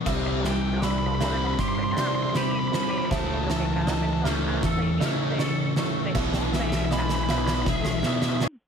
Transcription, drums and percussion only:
0, 0, Header, 1, 2, 480
1, 0, Start_track
1, 0, Tempo, 760456
1, 42, Time_signature, 4, 2, 24, 8
1, 5351, End_track
2, 0, Start_track
2, 0, Title_t, "Drums"
2, 39, Note_on_c, 9, 36, 95
2, 40, Note_on_c, 9, 38, 75
2, 40, Note_on_c, 9, 49, 81
2, 102, Note_off_c, 9, 36, 0
2, 104, Note_off_c, 9, 38, 0
2, 104, Note_off_c, 9, 49, 0
2, 282, Note_on_c, 9, 38, 71
2, 345, Note_off_c, 9, 38, 0
2, 518, Note_on_c, 9, 38, 80
2, 582, Note_off_c, 9, 38, 0
2, 761, Note_on_c, 9, 38, 79
2, 824, Note_off_c, 9, 38, 0
2, 1001, Note_on_c, 9, 38, 82
2, 1002, Note_on_c, 9, 36, 106
2, 1065, Note_off_c, 9, 36, 0
2, 1065, Note_off_c, 9, 38, 0
2, 1242, Note_on_c, 9, 38, 77
2, 1305, Note_off_c, 9, 38, 0
2, 1482, Note_on_c, 9, 38, 81
2, 1545, Note_off_c, 9, 38, 0
2, 1726, Note_on_c, 9, 38, 73
2, 1789, Note_off_c, 9, 38, 0
2, 1963, Note_on_c, 9, 36, 100
2, 1965, Note_on_c, 9, 38, 82
2, 2027, Note_off_c, 9, 36, 0
2, 2028, Note_off_c, 9, 38, 0
2, 2207, Note_on_c, 9, 38, 81
2, 2270, Note_off_c, 9, 38, 0
2, 2445, Note_on_c, 9, 38, 88
2, 2508, Note_off_c, 9, 38, 0
2, 2685, Note_on_c, 9, 38, 91
2, 2748, Note_off_c, 9, 38, 0
2, 2923, Note_on_c, 9, 36, 108
2, 2923, Note_on_c, 9, 38, 88
2, 2986, Note_off_c, 9, 36, 0
2, 2986, Note_off_c, 9, 38, 0
2, 3165, Note_on_c, 9, 38, 85
2, 3228, Note_off_c, 9, 38, 0
2, 3403, Note_on_c, 9, 38, 88
2, 3466, Note_off_c, 9, 38, 0
2, 3638, Note_on_c, 9, 38, 85
2, 3701, Note_off_c, 9, 38, 0
2, 3881, Note_on_c, 9, 36, 100
2, 3882, Note_on_c, 9, 38, 93
2, 3882, Note_on_c, 9, 57, 93
2, 3944, Note_off_c, 9, 36, 0
2, 3945, Note_off_c, 9, 38, 0
2, 3945, Note_off_c, 9, 57, 0
2, 3999, Note_on_c, 9, 38, 94
2, 4062, Note_off_c, 9, 38, 0
2, 4124, Note_on_c, 9, 38, 91
2, 4187, Note_off_c, 9, 38, 0
2, 4242, Note_on_c, 9, 38, 99
2, 4305, Note_off_c, 9, 38, 0
2, 4363, Note_on_c, 9, 38, 100
2, 4426, Note_off_c, 9, 38, 0
2, 4478, Note_on_c, 9, 38, 93
2, 4541, Note_off_c, 9, 38, 0
2, 4599, Note_on_c, 9, 38, 98
2, 4663, Note_off_c, 9, 38, 0
2, 4718, Note_on_c, 9, 38, 105
2, 4781, Note_off_c, 9, 38, 0
2, 4837, Note_on_c, 9, 38, 103
2, 4838, Note_on_c, 9, 36, 109
2, 4900, Note_off_c, 9, 38, 0
2, 4901, Note_off_c, 9, 36, 0
2, 4953, Note_on_c, 9, 38, 100
2, 5016, Note_off_c, 9, 38, 0
2, 5069, Note_on_c, 9, 38, 98
2, 5132, Note_off_c, 9, 38, 0
2, 5187, Note_on_c, 9, 38, 106
2, 5250, Note_off_c, 9, 38, 0
2, 5306, Note_on_c, 9, 38, 99
2, 5351, Note_off_c, 9, 38, 0
2, 5351, End_track
0, 0, End_of_file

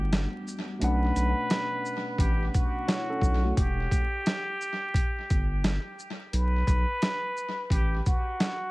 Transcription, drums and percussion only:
0, 0, Header, 1, 2, 480
1, 0, Start_track
1, 0, Key_signature, 1, "minor"
1, 0, Tempo, 689655
1, 566, Time_signature, 4, 2, 24, 8
1, 6058, End_track
2, 0, Start_track
2, 0, Title_t, "Drums"
2, 88, Note_on_c, 9, 38, 124
2, 88, Note_on_c, 9, 42, 68
2, 158, Note_off_c, 9, 38, 0
2, 158, Note_off_c, 9, 42, 0
2, 331, Note_on_c, 9, 82, 63
2, 400, Note_off_c, 9, 82, 0
2, 567, Note_on_c, 9, 42, 95
2, 637, Note_off_c, 9, 42, 0
2, 808, Note_on_c, 9, 42, 63
2, 808, Note_on_c, 9, 82, 64
2, 878, Note_off_c, 9, 42, 0
2, 878, Note_off_c, 9, 82, 0
2, 1045, Note_on_c, 9, 42, 68
2, 1050, Note_on_c, 9, 38, 105
2, 1115, Note_off_c, 9, 42, 0
2, 1119, Note_off_c, 9, 38, 0
2, 1290, Note_on_c, 9, 82, 64
2, 1360, Note_off_c, 9, 82, 0
2, 1520, Note_on_c, 9, 36, 102
2, 1530, Note_on_c, 9, 42, 104
2, 1590, Note_off_c, 9, 36, 0
2, 1600, Note_off_c, 9, 42, 0
2, 1770, Note_on_c, 9, 42, 51
2, 1770, Note_on_c, 9, 82, 51
2, 1772, Note_on_c, 9, 36, 104
2, 1840, Note_off_c, 9, 42, 0
2, 1840, Note_off_c, 9, 82, 0
2, 1841, Note_off_c, 9, 36, 0
2, 2008, Note_on_c, 9, 38, 126
2, 2008, Note_on_c, 9, 42, 70
2, 2077, Note_off_c, 9, 38, 0
2, 2077, Note_off_c, 9, 42, 0
2, 2238, Note_on_c, 9, 36, 93
2, 2251, Note_on_c, 9, 82, 63
2, 2307, Note_off_c, 9, 36, 0
2, 2321, Note_off_c, 9, 82, 0
2, 2486, Note_on_c, 9, 36, 117
2, 2487, Note_on_c, 9, 42, 97
2, 2556, Note_off_c, 9, 36, 0
2, 2557, Note_off_c, 9, 42, 0
2, 2724, Note_on_c, 9, 36, 99
2, 2728, Note_on_c, 9, 42, 63
2, 2728, Note_on_c, 9, 82, 62
2, 2794, Note_off_c, 9, 36, 0
2, 2798, Note_off_c, 9, 42, 0
2, 2798, Note_off_c, 9, 82, 0
2, 2966, Note_on_c, 9, 42, 67
2, 2970, Note_on_c, 9, 38, 105
2, 3035, Note_off_c, 9, 42, 0
2, 3040, Note_off_c, 9, 38, 0
2, 3210, Note_on_c, 9, 82, 62
2, 3280, Note_off_c, 9, 82, 0
2, 3440, Note_on_c, 9, 36, 101
2, 3450, Note_on_c, 9, 42, 103
2, 3510, Note_off_c, 9, 36, 0
2, 3520, Note_off_c, 9, 42, 0
2, 3691, Note_on_c, 9, 42, 51
2, 3691, Note_on_c, 9, 82, 50
2, 3692, Note_on_c, 9, 36, 101
2, 3760, Note_off_c, 9, 42, 0
2, 3760, Note_off_c, 9, 82, 0
2, 3762, Note_off_c, 9, 36, 0
2, 3927, Note_on_c, 9, 38, 125
2, 3927, Note_on_c, 9, 42, 71
2, 3997, Note_off_c, 9, 38, 0
2, 3997, Note_off_c, 9, 42, 0
2, 4170, Note_on_c, 9, 82, 65
2, 4240, Note_off_c, 9, 82, 0
2, 4408, Note_on_c, 9, 42, 97
2, 4477, Note_off_c, 9, 42, 0
2, 4645, Note_on_c, 9, 36, 100
2, 4648, Note_on_c, 9, 42, 61
2, 4648, Note_on_c, 9, 82, 63
2, 4714, Note_off_c, 9, 36, 0
2, 4718, Note_off_c, 9, 42, 0
2, 4718, Note_off_c, 9, 82, 0
2, 4886, Note_on_c, 9, 42, 67
2, 4890, Note_on_c, 9, 38, 106
2, 4955, Note_off_c, 9, 42, 0
2, 4960, Note_off_c, 9, 38, 0
2, 5130, Note_on_c, 9, 82, 63
2, 5200, Note_off_c, 9, 82, 0
2, 5361, Note_on_c, 9, 36, 97
2, 5371, Note_on_c, 9, 42, 100
2, 5431, Note_off_c, 9, 36, 0
2, 5440, Note_off_c, 9, 42, 0
2, 5611, Note_on_c, 9, 42, 49
2, 5611, Note_on_c, 9, 82, 52
2, 5612, Note_on_c, 9, 36, 101
2, 5681, Note_off_c, 9, 42, 0
2, 5681, Note_off_c, 9, 82, 0
2, 5682, Note_off_c, 9, 36, 0
2, 5848, Note_on_c, 9, 38, 125
2, 5848, Note_on_c, 9, 42, 69
2, 5918, Note_off_c, 9, 38, 0
2, 5918, Note_off_c, 9, 42, 0
2, 6058, End_track
0, 0, End_of_file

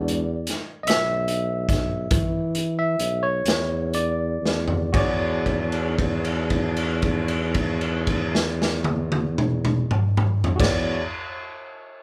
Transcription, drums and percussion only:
0, 0, Header, 1, 2, 480
1, 0, Start_track
1, 0, Tempo, 793651
1, 773, Tempo, 839161
1, 1253, Tempo, 882353
1, 1733, Tempo, 937500
1, 2213, Tempo, 1006711
1, 2693, Tempo, 1047120
1, 2694, Time_signature, 12, 3, 24, 8
1, 5940, End_track
2, 0, Start_track
2, 0, Title_t, "Drums"
2, 49, Note_on_c, 9, 42, 54
2, 109, Note_off_c, 9, 42, 0
2, 283, Note_on_c, 9, 42, 66
2, 299, Note_on_c, 9, 38, 31
2, 343, Note_off_c, 9, 42, 0
2, 359, Note_off_c, 9, 38, 0
2, 527, Note_on_c, 9, 42, 92
2, 542, Note_on_c, 9, 38, 116
2, 587, Note_off_c, 9, 42, 0
2, 603, Note_off_c, 9, 38, 0
2, 774, Note_on_c, 9, 42, 60
2, 831, Note_off_c, 9, 42, 0
2, 1007, Note_on_c, 9, 36, 78
2, 1010, Note_on_c, 9, 42, 66
2, 1025, Note_on_c, 9, 38, 33
2, 1064, Note_off_c, 9, 36, 0
2, 1067, Note_off_c, 9, 42, 0
2, 1082, Note_off_c, 9, 38, 0
2, 1247, Note_on_c, 9, 42, 93
2, 1249, Note_on_c, 9, 36, 110
2, 1302, Note_off_c, 9, 42, 0
2, 1304, Note_off_c, 9, 36, 0
2, 1487, Note_on_c, 9, 42, 61
2, 1542, Note_off_c, 9, 42, 0
2, 1730, Note_on_c, 9, 42, 61
2, 1782, Note_off_c, 9, 42, 0
2, 1966, Note_on_c, 9, 42, 85
2, 1980, Note_on_c, 9, 38, 97
2, 2018, Note_off_c, 9, 42, 0
2, 2031, Note_off_c, 9, 38, 0
2, 2212, Note_on_c, 9, 42, 66
2, 2260, Note_off_c, 9, 42, 0
2, 2460, Note_on_c, 9, 38, 62
2, 2508, Note_off_c, 9, 38, 0
2, 2565, Note_on_c, 9, 43, 83
2, 2613, Note_off_c, 9, 43, 0
2, 2690, Note_on_c, 9, 36, 96
2, 2692, Note_on_c, 9, 49, 74
2, 2736, Note_off_c, 9, 36, 0
2, 2738, Note_off_c, 9, 49, 0
2, 2930, Note_on_c, 9, 36, 54
2, 2931, Note_on_c, 9, 49, 36
2, 2975, Note_off_c, 9, 36, 0
2, 2977, Note_off_c, 9, 49, 0
2, 3049, Note_on_c, 9, 57, 43
2, 3095, Note_off_c, 9, 57, 0
2, 3170, Note_on_c, 9, 36, 67
2, 3174, Note_on_c, 9, 49, 44
2, 3216, Note_off_c, 9, 36, 0
2, 3220, Note_off_c, 9, 49, 0
2, 3290, Note_on_c, 9, 57, 47
2, 3335, Note_off_c, 9, 57, 0
2, 3407, Note_on_c, 9, 49, 44
2, 3409, Note_on_c, 9, 36, 61
2, 3453, Note_off_c, 9, 49, 0
2, 3455, Note_off_c, 9, 36, 0
2, 3528, Note_on_c, 9, 57, 49
2, 3574, Note_off_c, 9, 57, 0
2, 3645, Note_on_c, 9, 49, 43
2, 3648, Note_on_c, 9, 36, 67
2, 3691, Note_off_c, 9, 49, 0
2, 3694, Note_off_c, 9, 36, 0
2, 3765, Note_on_c, 9, 57, 47
2, 3810, Note_off_c, 9, 57, 0
2, 3885, Note_on_c, 9, 49, 49
2, 3887, Note_on_c, 9, 36, 66
2, 3931, Note_off_c, 9, 49, 0
2, 3933, Note_off_c, 9, 36, 0
2, 4007, Note_on_c, 9, 57, 43
2, 4053, Note_off_c, 9, 57, 0
2, 4125, Note_on_c, 9, 49, 52
2, 4127, Note_on_c, 9, 36, 65
2, 4171, Note_off_c, 9, 49, 0
2, 4173, Note_off_c, 9, 36, 0
2, 4254, Note_on_c, 9, 38, 88
2, 4300, Note_off_c, 9, 38, 0
2, 4377, Note_on_c, 9, 38, 78
2, 4423, Note_off_c, 9, 38, 0
2, 4481, Note_on_c, 9, 48, 95
2, 4527, Note_off_c, 9, 48, 0
2, 4606, Note_on_c, 9, 48, 98
2, 4652, Note_off_c, 9, 48, 0
2, 4728, Note_on_c, 9, 47, 92
2, 4773, Note_off_c, 9, 47, 0
2, 4849, Note_on_c, 9, 47, 101
2, 4895, Note_off_c, 9, 47, 0
2, 4969, Note_on_c, 9, 45, 91
2, 5014, Note_off_c, 9, 45, 0
2, 5090, Note_on_c, 9, 45, 103
2, 5136, Note_off_c, 9, 45, 0
2, 5213, Note_on_c, 9, 43, 99
2, 5258, Note_off_c, 9, 43, 0
2, 5284, Note_on_c, 9, 36, 105
2, 5286, Note_on_c, 9, 49, 99
2, 5298, Note_on_c, 9, 38, 98
2, 5330, Note_off_c, 9, 36, 0
2, 5332, Note_off_c, 9, 49, 0
2, 5344, Note_off_c, 9, 38, 0
2, 5940, End_track
0, 0, End_of_file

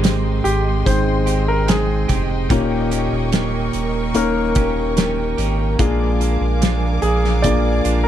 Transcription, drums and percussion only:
0, 0, Header, 1, 2, 480
1, 0, Start_track
1, 0, Key_signature, -4, "major"
1, 0, Tempo, 821918
1, 1465, Time_signature, 4, 2, 24, 8
1, 4715, End_track
2, 0, Start_track
2, 0, Title_t, "Drums"
2, 22, Note_on_c, 9, 42, 89
2, 29, Note_on_c, 9, 38, 91
2, 80, Note_off_c, 9, 42, 0
2, 87, Note_off_c, 9, 38, 0
2, 263, Note_on_c, 9, 42, 65
2, 321, Note_off_c, 9, 42, 0
2, 504, Note_on_c, 9, 36, 79
2, 506, Note_on_c, 9, 42, 86
2, 563, Note_off_c, 9, 36, 0
2, 564, Note_off_c, 9, 42, 0
2, 741, Note_on_c, 9, 42, 60
2, 799, Note_off_c, 9, 42, 0
2, 983, Note_on_c, 9, 42, 95
2, 990, Note_on_c, 9, 38, 105
2, 1041, Note_off_c, 9, 42, 0
2, 1048, Note_off_c, 9, 38, 0
2, 1220, Note_on_c, 9, 42, 72
2, 1223, Note_on_c, 9, 36, 80
2, 1278, Note_off_c, 9, 42, 0
2, 1282, Note_off_c, 9, 36, 0
2, 1461, Note_on_c, 9, 36, 117
2, 1461, Note_on_c, 9, 42, 83
2, 1519, Note_off_c, 9, 36, 0
2, 1520, Note_off_c, 9, 42, 0
2, 1702, Note_on_c, 9, 42, 66
2, 1761, Note_off_c, 9, 42, 0
2, 1941, Note_on_c, 9, 42, 94
2, 1948, Note_on_c, 9, 38, 103
2, 1999, Note_off_c, 9, 42, 0
2, 2006, Note_off_c, 9, 38, 0
2, 2180, Note_on_c, 9, 42, 68
2, 2239, Note_off_c, 9, 42, 0
2, 2420, Note_on_c, 9, 42, 76
2, 2479, Note_off_c, 9, 42, 0
2, 2658, Note_on_c, 9, 42, 60
2, 2663, Note_on_c, 9, 36, 89
2, 2716, Note_off_c, 9, 42, 0
2, 2721, Note_off_c, 9, 36, 0
2, 2902, Note_on_c, 9, 42, 94
2, 2909, Note_on_c, 9, 38, 96
2, 2960, Note_off_c, 9, 42, 0
2, 2968, Note_off_c, 9, 38, 0
2, 3143, Note_on_c, 9, 42, 78
2, 3202, Note_off_c, 9, 42, 0
2, 3382, Note_on_c, 9, 42, 85
2, 3383, Note_on_c, 9, 36, 116
2, 3440, Note_off_c, 9, 42, 0
2, 3442, Note_off_c, 9, 36, 0
2, 3626, Note_on_c, 9, 42, 63
2, 3685, Note_off_c, 9, 42, 0
2, 3865, Note_on_c, 9, 42, 88
2, 3873, Note_on_c, 9, 38, 101
2, 3924, Note_off_c, 9, 42, 0
2, 3931, Note_off_c, 9, 38, 0
2, 4100, Note_on_c, 9, 42, 63
2, 4158, Note_off_c, 9, 42, 0
2, 4230, Note_on_c, 9, 38, 36
2, 4289, Note_off_c, 9, 38, 0
2, 4343, Note_on_c, 9, 42, 90
2, 4347, Note_on_c, 9, 36, 77
2, 4401, Note_off_c, 9, 42, 0
2, 4405, Note_off_c, 9, 36, 0
2, 4584, Note_on_c, 9, 42, 65
2, 4642, Note_off_c, 9, 42, 0
2, 4715, End_track
0, 0, End_of_file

